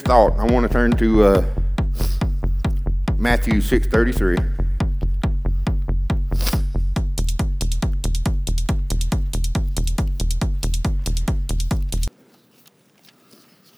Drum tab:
HH |----------------|----------------|----------------|----------------|
BD |o---o---o---o---|o---o---o---o---|o---o---o---o---|o---o---o---o---|

HH |x-xxx-xxx-xxx-xx|x-xxx-xxx-xxx-xx|x-xxx-xxx-xxx-xx|
BD |o---o---o---o---|o---o---o---o---|o---o---o---o---|